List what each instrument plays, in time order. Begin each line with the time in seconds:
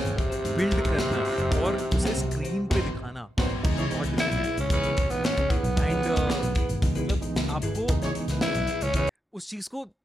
Already playing: tenor saxophone C#3, clean electric guitar C4 F#4 C5
0.05 picked electric bass G#1, closed hi-hat, shaker
0.17 tenor saxophone C3, reed electric piano B3 C4, kick, closed hi-hat
0.30 clean electric guitar C4 F#4 C5, closed hi-hat, shaker
0.44 picked electric bass G#2, reed electric piano D#3 F#3 B3 C4, closed hi-hat, shaker
0.58 muted clean electric guitar stroke, closed hi-hat, shaker
0.71 clean electric guitar C4 F#4 B4, muted picked electric bass stroke, kick, closed hi-hat, shaker
0.85 picked electric bass G#2, horn section D#4 F#4 C5, muted clean electric guitar stroke, kick, closed hi-hat, shaker
0.97 reed electric piano D#3 F#3 B3 C4, clean electric guitar C4 F#4 B4, snare, shaker
1.11 picked electric bass G#2, horn section D#4 F#4 C5, closed hi-hat, shaker
1.24 reed electric piano B3 C4, open hi-hat
1.38 picked electric bass F#1, clean electric guitar C4 F#4 C5, closed hi-hat, shaker
1.50 picked electric bass G#1, reed electric piano D#3 F#3 B3 D#4, muted clean electric guitar stroke, kick, closed hi-hat, shaker
1.64 clean electric guitar C4 F#4 B4, closed hi-hat, shaker
1.78 muted clean electric guitar stroke, closed hi-hat, shaker
1.91 picked electric bass B1, reed electric piano D#3 F#3 B3 C4, muted clean electric guitar stroke, kick, snare, closed hi-hat, shaker
2.03 clean electric guitar C4 F#4 C5, muted picked electric bass stroke, snare, shaker
2.18 picked electric bass C2, closed hi-hat, shaker
2.30 reed electric piano B3 C4, muted clean electric guitar stroke, closed hi-hat, shaker
2.43 clean electric guitar C4 F#4 C5, closed hi-hat, shaker
2.70 picked electric bass G#1, reed electric piano D#3 F#3 B3 C4, clean electric guitar C4 F#4 B4, horn section D#4 F#4 C5, kick, snare, crash
3.37 picked electric bass G#1, reed electric piano D#3 F#3 B3 C4, clean electric guitar C4 F#4 B4, horn section D#4 F#4 C5, kick, snare, crash
3.63 picked electric bass C#2, reed electric piano E3 G#3 B3 D#4, muted clean electric guitar stroke, kick, crash, shaker
3.77 horn section E4 G#4 C#5, clean electric guitar E4 G#4 C#5, closed hi-hat, shaker
3.90 reed electric piano E3 G#3 B3 D#4, muted clean electric guitar stroke, closed hi-hat
4.04 picked electric bass C#2, horn section E4 G#4 B4, muted clean electric guitar stroke, closed hi-hat, shaker
4.17 clean electric guitar E4 G#4 B4, tenor saxophone E4, snare, shaker
4.31 picked electric bass B1, muted clean electric guitar stroke, closed hi-hat, shaker
4.43 reed electric piano B3 F#4, clean electric guitar E4 G#4 B4, closed hi-hat, shaker
4.57 picked electric bass C#2, tenor saxophone C#4, muted clean electric guitar stroke, closed hi-hat, shaker
4.70 picked electric bass C#2, reed electric piano E3 G#3 B3 D#4, tenor saxophone C#4, horn section E4 G#4 B4, muted clean electric guitar stroke, kick, closed hi-hat, shaker
4.83 clean electric guitar E4 G#4 B4, closed hi-hat, shaker
4.97 muted clean electric guitar stroke, kick, closed hi-hat, shaker
5.09 reed electric piano E3 G#3 B3 D#4, tenor saxophone B3, muted clean electric guitar stroke, closed hi-hat, shaker
5.24 tenor saxophone C#4, snare, shaker
5.37 picked electric bass C#3, muted clean electric guitar stroke, kick, closed hi-hat, shaker
5.49 reed electric piano B3 D#4, tenor saxophone B3, clean electric guitar E4 G#4 B4, kick, closed hi-hat
5.63 picked electric bass B1, muted clean electric guitar stroke, closed hi-hat, shaker
5.76 picked electric bass C#2, reed electric piano E3 G#3 B3 D#4, kick, closed hi-hat, shaker
5.90 clean electric guitar E4 G#4 C#5, closed hi-hat, shaker
6.02 reed electric piano E3 G#3 B3 C#4, closed hi-hat
6.16 picked electric bass C#2, muted clean electric guitar stroke, kick, closed hi-hat, shaker
6.27 clean electric guitar E4 G#4 B4, snare, shaker
6.41 picked electric bass B1, muted clean electric guitar stroke, closed hi-hat, shaker
6.55 reed electric piano B3 D#4, clean electric guitar E4 G#4 B4, kick, closed hi-hat, shaker
6.69 picked electric bass G#1, muted clean electric guitar stroke, closed hi-hat, shaker
6.82 picked electric bass C#2, reed electric piano E3 G#3 B3 D#4, muted clean electric guitar stroke, kick, closed hi-hat, shaker
6.95 clean electric guitar E4 G#4 B4, closed hi-hat, shaker
7.09 muted clean electric guitar stroke, kick, closed hi-hat, shaker
7.21 reed electric piano E3 G#3 B3 D#4, muted clean electric guitar stroke, closed hi-hat, shaker
7.36 picked electric bass C#2, snare, shaker
7.49 muted clean electric guitar stroke, closed hi-hat, shaker
7.62 picked electric bass G#1, reed electric piano B3 D#4, clean electric guitar E4 G#4 B4, closed hi-hat
7.75 muted clean electric guitar stroke, closed hi-hat, shaker
7.88 picked electric bass C#2, reed electric piano E3 G#3 B3 D#4, muted clean electric guitar stroke, kick, closed hi-hat, shaker
8.02 horn section E4 G#4 C#5, clean electric guitar E4 G#4 C#5, snare, closed hi-hat, shaker
8.14 reed electric piano E3 G#3 B3 D#4, muted clean electric guitar stroke, closed hi-hat
8.27 picked electric bass C#2, horn section E4 G#4 B4, muted clean electric guitar stroke, snare, closed hi-hat, shaker
8.41 tenor saxophone E4, clean electric guitar E4, snare, shaker
8.45 clean electric guitar G#4 B4
8.54 picked electric bass B1, muted clean electric guitar stroke, closed hi-hat, shaker
8.67 reed electric piano B3 D#4, clean electric guitar E4 G#4 B4, closed hi-hat, shaker
8.81 picked electric bass C#2, tenor saxophone C#4, muted clean electric guitar stroke, closed hi-hat, shaker
8.94 picked electric bass C#2, reed electric piano E3 G#3 B3 D#4, tenor saxophone C#4, horn section E4 G#4 B4, muted clean electric guitar stroke, kick, closed hi-hat, shaker